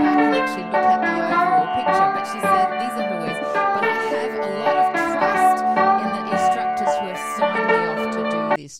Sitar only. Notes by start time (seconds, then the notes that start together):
0.04 F#4
0.18 A4
0.32 C5
0.74 F#4
1.02 E4
1.31 F4
1.46 F#4
1.88 F#4
1.99 G4
2.15 D5
2.43 F#4
2.71 D5
2.99 D5
3.27 D5
3.54 G4
3.82 A4
4.66 F#4
4.94 E4
5.21 F#4
5.27 G4
5.34 F#4
5.76 F#4
5.87 G4
6.05 D5
6.31 F#4
7.14 D5
7.42 D5
7.55 A4
7.68 A4
7.97 D5
8.24 D5
8.51 F#4